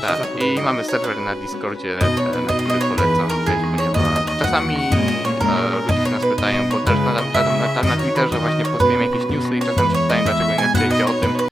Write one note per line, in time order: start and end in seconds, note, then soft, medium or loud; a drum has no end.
0.01 0.07 B3 soft
0.01 0.08 E4 soft
0.07 0.23 D#3 medium
0.07 0.22 F#3 medium
0.07 0.23 B3 medium
0.07 0.24 D#4 medium
0.07 0.24 F#4 medium
0.07 0.23 D#5 medium
0.07 0.26 D#5 loud
0.23 0.31 F#3 medium
0.23 0.32 B3 medium
0.23 0.31 D#4 medium
0.23 0.30 F#4 medium
0.23 0.38 C#5 medium
0.23 0.43 C#5 medium
0.31 0.48 B3 soft
0.31 0.47 D#4 medium
0.31 0.45 F#4 soft
0.41 0.55 B4 medium
0.41 0.59 B4 medium
0.46 0.55 B3 soft
0.46 0.56 D#4 soft
0.46 0.55 F#4 medium
0.55 0.72 D#3 medium
0.55 0.70 F#3 medium
0.55 0.71 B3 medium
0.55 0.73 D#4 medium
0.55 0.73 F#4 medium
0.55 0.86 D#5 medium
0.55 0.89 D#5 medium
0.71 0.80 F#3 medium
0.71 0.80 B3 medium
0.71 0.80 D#4 medium
0.71 0.78 F#4 medium
0.79 0.97 B3 soft
0.79 0.95 D#4 medium
0.79 0.94 F#4 medium
0.88 1.03 C#5 medium
0.88 1.07 C#5 medium
0.95 1.03 B3 soft
0.95 1.04 D#4 soft
0.95 1.04 F#4 soft
1.04 1.18 B3 medium
1.04 1.20 C#4 medium
1.04 1.21 F#4 medium
1.04 1.65 B4 medium
1.04 1.70 B4 medium
1.04 1.21 B4 medium
1.19 1.28 B3 medium
1.19 1.29 C#4 medium
1.19 1.29 F#4 medium
1.19 1.27 B4 medium
1.28 1.46 C#4 soft
1.28 1.44 F#4 medium
1.28 1.42 B4 soft
1.43 1.52 C#4 soft
1.43 1.52 F#4 soft
1.43 1.52 B4 soft
1.52 1.66 B3 medium
1.52 1.67 C#4 medium
1.52 1.69 F#4 medium
1.52 1.69 B4 medium
1.67 1.76 B3 medium
1.67 1.77 C#4 medium
1.67 1.75 F#4 medium
1.67 1.74 B4 medium
1.75 1.94 C#4 soft
1.75 1.93 F#4 soft
1.75 1.92 B4 medium
1.93 2.01 C#4 soft
1.93 2.01 F#4 soft
1.93 2.01 B4 medium
2.01 2.31 B2 medium
2.01 2.15 B3 medium
2.01 2.16 D#4 medium
2.01 2.17 F#4 medium
2.01 2.18 B4 medium
2.01 2.16 D#5 medium
2.01 2.21 D#5 loud
2.01 bodhran medium
2.16 2.25 B3 medium
2.16 2.26 D#4 medium
2.16 2.25 F#4 medium
2.16 2.23 B4 medium
2.16 2.32 C#5 medium
2.16 2.35 C#5 medium
2.16 bodhran soft
2.24 2.43 D#4 medium
2.24 2.42 F#4 soft
2.24 2.40 B4 medium
2.33 2.48 B2 medium
2.33 2.48 B4 medium
2.33 2.52 B4 medium
2.41 2.48 D#4 soft
2.41 2.49 F#4 medium
2.41 2.50 B4 soft
2.48 2.94 B2 loud
2.48 2.64 B3 medium
2.48 2.65 D#4 medium
2.48 2.66 F#4 medium
2.48 2.67 B4 medium
2.48 2.58 D#5 medium
2.48 2.84 D#5 loud
2.48 bodhran medium
2.58 2.68 D#5 medium
2.58 bodhran soft
2.65 2.73 B3 medium
2.65 2.74 D#4 medium
2.65 2.74 F#4 medium
2.65 2.72 B4 medium
2.65 bodhran medium
2.70 2.88 B4 medium
2.70 2.80 D#5 medium
2.75 2.91 D#4 soft
2.75 2.90 F#4 soft
2.81 2.96 C#5 medium
2.81 2.98 C#5 medium
2.81 bodhran medium
2.89 2.99 D#4 soft
2.89 2.99 F#4 soft
2.89 2.98 B4 medium
2.98 3.28 E2 loud
2.98 3.14 E3 medium
2.98 3.13 B3 medium
2.98 3.15 D#4 medium
2.98 3.14 E4 medium
2.98 3.15 G#4 medium
2.98 3.28 B4 medium
2.98 3.32 B4 loud
2.98 bodhran medium
3.14 3.22 B3 medium
3.14 3.23 D#4 medium
3.14 3.23 E4 medium
3.14 3.22 G#4 medium
3.14 bodhran soft
3.23 3.39 D#4 soft
3.23 3.40 E4 soft
3.23 3.37 G#4 medium
3.30 3.45 E2 medium
3.30 3.45 A#4 medium
3.30 3.48 A#4 loud
3.30 bodhran medium
3.39 3.48 D#4 medium
3.39 3.46 E4 soft
3.39 3.47 G#4 medium
3.46 3.91 E2 loud
3.46 3.63 E3 medium
3.46 3.62 B3 medium
3.46 3.64 D#4 medium
3.46 3.63 E4 medium
3.46 3.77 G#4 medium
3.46 3.80 G#4 medium
3.46 3.64 G#4 medium
3.46 bodhran medium
3.56 bodhran soft
3.63 3.71 B3 medium
3.63 3.72 D#4 medium
3.63 3.72 E4 medium
3.63 3.70 G#4 medium
3.63 bodhran medium
3.71 3.88 D#4 soft
3.71 3.89 E4 soft
3.71 3.85 G#4 medium
3.78 3.94 C#5 medium
3.78 3.95 C#5 medium
3.78 bodhran medium
3.87 3.96 D#4 soft
3.87 3.97 E4 soft
3.87 3.95 G#4 medium
3.94 4.25 D#2 loud
3.94 4.12 D#3 medium
3.94 4.12 F#3 medium
3.94 4.12 B3 medium
3.94 4.12 D#4 medium
3.94 4.13 F#4 medium
3.94 4.04 D#5 medium
3.94 4.25 D#5 loud
3.94 bodhran medium
4.05 4.15 D#5 medium
4.12 4.20 F#3 medium
4.12 4.21 B3 medium
4.12 4.21 D#4 medium
4.12 4.19 F#4 medium
4.12 4.26 D#5 medium
4.12 bodhran soft
4.20 4.37 B3 soft
4.20 4.37 D#4 medium
4.20 4.36 F#4 medium
4.27 4.42 D#2 medium
4.27 4.42 D#5 medium
4.27 4.46 D#5 medium
4.27 bodhran medium
4.37 4.46 B3 soft
4.37 4.45 D#4 medium
4.37 4.44 F#4 soft
4.44 4.88 D#2 medium
4.44 4.61 D#3 medium
4.44 4.59 F#3 medium
4.44 4.61 B3 medium
4.44 4.62 D#4 medium
4.44 4.89 F#5 medium
4.44 4.76 F#5 loud
4.44 bodhran medium
4.48 4.62 F#4 medium
4.52 bodhran soft
4.60 4.68 F#3 medium
4.60 4.69 B3 medium
4.60 4.70 D#4 medium
4.60 bodhran medium
4.64 4.68 F#4 medium
4.69 4.86 B3 soft
4.69 4.85 D#4 soft
4.69 4.84 F#4 soft
4.76 4.95 F#5 loud
4.76 bodhran medium
4.85 4.94 B3 soft
4.85 4.93 D#4 soft
4.85 4.92 F#4 soft
4.92 5.22 A#2 medium
4.92 5.09 A#2 medium
4.92 5.09 E3 medium
4.92 5.07 G#3 medium
4.92 5.09 C#4 medium
4.92 5.10 E4 medium
4.92 5.10 G#4 medium
4.92 5.07 D#5 loud
4.92 5.27 D#5 loud
4.92 bodhran medium
5.08 5.17 G#3 medium
5.08 5.17 C#4 medium
5.08 5.16 E4 medium
5.08 5.15 G#4 medium
5.08 5.23 D#5 medium
5.08 bodhran soft
5.16 5.34 G#3 soft
5.16 5.33 C#4 soft
5.16 5.32 E4 soft
5.16 5.31 G#4 medium
5.24 5.39 A#2 medium
5.24 5.40 C#5 medium
5.24 5.43 C#5 loud
5.24 bodhran medium
5.32 5.40 G#3 soft
5.32 5.40 C#4 soft
5.32 5.41 E4 medium
5.32 5.40 G#4 medium
5.40 5.56 A#2 medium
5.40 5.85 A#2 loud
5.40 5.56 E3 medium
5.40 5.54 G#3 medium
5.40 5.56 C#4 medium
5.40 5.56 E4 loud
5.40 5.58 G#4 medium
5.40 5.86 A#4 medium
5.40 5.92 A#4 medium
5.40 bodhran medium
5.49 bodhran soft
5.56 5.64 G#3 medium
5.56 5.65 C#4 medium
5.56 5.64 E4 medium
5.56 5.63 G#4 medium
5.56 bodhran medium
5.64 5.82 G#3 soft
5.64 5.82 C#4 soft
5.64 5.81 E4 soft
5.64 5.79 G#4 medium
5.73 bodhran medium
5.81 5.89 G#3 soft
5.81 5.89 C#4 soft
5.81 5.89 E4 soft
5.81 5.89 G#4 soft
5.89 6.19 B2 loud
5.89 6.04 B3 medium
5.89 6.06 D#4 medium
5.89 6.06 F#4 medium
5.89 6.06 B4 medium
5.89 6.04 D#5 medium
5.89 6.07 D#5 loud
5.89 bodhran medium
6.05 6.13 B3 medium
6.05 6.14 D#4 medium
6.05 6.13 F#4 medium
6.05 6.12 B4 medium
6.05 6.20 C#5 medium
6.05 6.25 C#5 medium
6.05 bodhran soft
6.13 6.31 D#4 soft
6.13 6.29 F#4 soft
6.13 6.28 B4 medium
6.21 6.36 B2 medium
6.21 6.37 B4 medium
6.21 6.38 B4 medium
6.29 6.37 D#4 soft
6.29 6.38 F#4 soft
6.29 6.37 B4 medium
6.37 6.82 B2 loud
6.37 6.52 B3 medium
6.37 6.53 D#4 medium
6.37 6.55 F#4 medium
6.37 6.55 B4 medium
6.37 6.68 D#5 medium
6.37 6.73 D#5 medium
6.37 bodhran medium
6.46 bodhran soft
6.53 6.61 B3 soft
6.53 6.62 D#4 medium
6.53 6.62 F#4 medium
6.53 6.62 B4 medium
6.53 bodhran medium
6.63 6.79 D#4 soft
6.63 6.77 F#4 medium
6.63 6.76 B4 medium
6.71 6.86 C#5 medium
6.71 6.87 C#5 medium
6.71 bodhran medium
6.77 6.86 D#4 soft
6.77 6.86 F#4 soft
6.77 6.86 B4 medium
6.86 7.02 C#3 medium
6.86 7.16 C#3 loud
6.86 7.00 G#3 medium
6.86 7.01 B3 medium
6.86 7.03 E4 medium
6.86 7.03 G#4 medium
6.86 7.16 B4 medium
6.86 7.22 B4 loud
6.86 bodhran medium
7.01 7.10 G#3 medium
7.01 7.10 B3 medium
7.01 7.09 E4 medium
7.01 7.07 G#4 medium
7.01 bodhran soft
7.08 7.27 B3 soft
7.08 7.26 E4 soft
7.08 7.24 G#4 medium
7.18 7.34 C#3 medium
7.18 7.33 D#5 medium
7.18 7.38 D#5 medium
7.18 bodhran medium
7.25 7.34 B3 medium
7.25 7.35 E4 soft
7.25 7.34 G#4 medium
7.34 7.79 C#3 medium
7.34 7.51 C#3 medium
7.34 7.48 G#3 medium
7.34 7.50 B3 medium
7.34 7.51 E4 medium
7.34 7.52 G#4 medium
7.34 7.80 E5 medium
7.34 7.83 E5 loud
7.34 bodhran medium
7.43 bodhran soft
7.49 7.58 G#3 medium
7.49 7.59 B3 medium
7.49 7.58 E4 soft
7.49 7.56 G#4 medium
7.49 bodhran medium
7.57 7.76 B3 soft
7.57 7.75 E4 soft
7.57 7.74 G#4 medium
7.66 bodhran medium
7.75 7.83 B3 soft
7.75 7.84 E4 soft
7.75 7.83 G#4 medium
7.83 8.13 D#3 loud
7.83 7.99 D#3 medium
7.83 7.97 F#3 medium
7.83 7.99 B3 medium
7.83 7.99 D#4 medium
7.83 8.00 F#4 loud
7.83 7.99 D#5 medium
7.83 7.98 D#5 loud
7.83 bodhran medium
7.98 8.07 F#3 medium
7.98 8.08 B3 medium
7.98 8.07 D#4 medium
7.98 8.05 F#4 medium
7.98 8.15 C#5 medium
7.98 8.18 C#5 medium
7.98 bodhran soft
8.07 8.25 B3 soft
8.07 8.24 D#4 medium
8.07 8.22 F#4 medium
8.15 8.30 D#3 medium
8.15 8.31 B4 medium
8.15 8.32 B4 medium
8.15 bodhran medium
8.23 8.31 B3 soft
8.23 8.32 D#4 soft
8.23 8.32 F#4 medium
8.32 8.48 D#3 medium
8.32 8.76 D#3 medium
8.32 8.47 F#3 medium
8.32 8.48 B3 medium
8.32 8.48 D#4 medium
8.32 8.49 F#4 medium
8.32 8.62 D#5 medium
8.32 8.67 D#5 medium
8.32 bodhran medium
8.40 bodhran soft
8.48 8.56 F#3 medium
8.48 8.57 B3 medium
8.48 8.56 D#4 medium
8.48 8.55 F#4 medium
8.48 bodhran medium
8.56 8.73 B3 soft
8.56 8.72 D#4 soft
8.56 8.71 F#4 medium
8.64 8.79 C#5 medium
8.64 8.83 C#5 medium
8.64 bodhran medium
8.72 8.79 B3 soft
8.72 8.81 D#4 soft
8.72 8.80 F#4 soft
8.80 9.10 B2 medium
8.80 8.96 B3 medium
8.80 8.97 C#4 medium
8.80 8.97 F#4 medium
8.80 9.41 B4 medium
8.80 9.45 B4 medium
8.80 8.97 B4 medium
8.80 bodhran medium
8.96 9.05 B3 medium
8.96 9.05 C#4 medium
8.96 9.06 F#4 medium
8.96 9.04 B4 medium
8.96 bodhran soft
9.05 9.23 C#4 soft
9.05 9.22 F#4 soft
9.05 9.20 B4 medium
9.13 9.28 B2 medium
9.13 bodhran medium
9.21 9.29 C#4 soft
9.21 9.30 F#4 medium
9.21 9.29 B4 medium
9.21 bodhran medium
9.29 9.73 B2 medium
9.29 9.43 B3 medium
9.29 9.44 C#4 medium
9.29 9.46 F#4 medium
9.29 9.46 B4 loud
9.29 bodhran medium
9.38 bodhran soft
9.44 9.52 B3 medium
9.44 9.53 C#4 medium
9.44 9.53 F#4 medium
9.44 9.52 B4 medium
9.44 bodhran medium
9.53 9.70 C#4 soft
9.53 9.69 F#4 medium
9.53 9.67 B4 medium
9.61 9.77 C#5 medium
9.61 9.80 C#5 medium
9.61 bodhran medium
9.68 9.77 C#4 soft
9.68 9.77 F#4 medium
9.68 9.77 B4 medium
9.76 10.22 E2 medium
9.76 10.08 E3 medium
9.76 10.09 G#3 medium
9.76 10.10 B3 medium
9.76 10.10 E4 medium
9.76 9.93 B4 medium
9.76 9.93 B4 loud
9.76 bodhran medium
9.94 10.11 C#5 medium
9.94 10.09 C#5 medium
9.94 bodhran soft
10.09 10.23 E3 medium
10.09 10.24 G#3 medium
10.09 10.25 B3 medium
10.09 10.26 E4 medium
10.09 10.25 D#5 medium
10.09 10.28 D#5 loud
10.09 bodhran medium
10.24 10.56 E2 medium
10.24 10.57 E3 medium
10.24 10.57 G#3 medium
10.24 10.58 B3 medium
10.24 10.59 E4 medium
10.24 10.56 E5 medium
10.24 10.61 E5 loud
10.24 bodhran medium
10.42 bodhran medium
10.58 10.73 B2 medium
10.58 10.72 E3 medium
10.58 10.73 G#3 medium
10.58 10.71 B3 medium
10.58 10.74 E4 medium
10.58 10.73 G#5 medium
10.58 10.75 G#5 loud
10.72 11.19 B2 loud
10.72 11.04 B3 medium
10.72 11.05 D#4 medium
10.72 11.06 F#4 medium
10.72 11.07 B4 loud
10.72 10.90 F#5 medium
10.72 10.90 F#5 loud
10.72 bodhran medium
10.90 11.07 D#5 medium
10.90 11.06 D#5 loud
10.90 bodhran soft
11.06 11.19 B3 medium
11.06 11.20 D#4 medium
11.06 11.21 F#4 medium
11.06 11.22 B4 medium
11.06 11.22 C#5 medium
11.06 11.26 C#5 loud
11.06 bodhran medium
11.21 11.48 B2 medium
11.21 11.48 B3 medium
11.21 11.48 D#4 medium
11.21 11.48 F#4 medium
11.21 11.38 B4 medium
11.21 11.48 B4 medium
11.21 bodhran medium
11.25 11.36 B4 medium
11.35 11.42 C#5 medium
11.39 11.48 B4 medium
11.39 11.48 B4 loud
11.39 bodhran medium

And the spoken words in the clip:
się Tak, zapomina. i mamy serwer na Discordzie, e, na który polecam wejść, ponieważ czasami e, ludzie się nas pytają, bo też na, na, na, tam na Twitterze właśnie postujemy jakieś newsy i czasami się pytają, dlaczego nie napisaliście o tym.